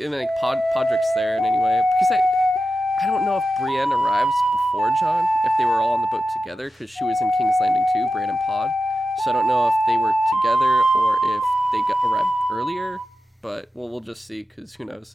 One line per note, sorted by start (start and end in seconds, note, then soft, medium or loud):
0.21 1.40 E5 medium
1.39 2.58 F#5 medium
2.57 3.70 G5 medium
3.68 4.80 B5 medium
4.79 6.44 A5 soft
6.97 8.09 F#5 medium
8.07 9.21 G5 soft
9.19 10.34 A5 medium
10.32 11.45 C6 medium
11.43 13.02 B5 medium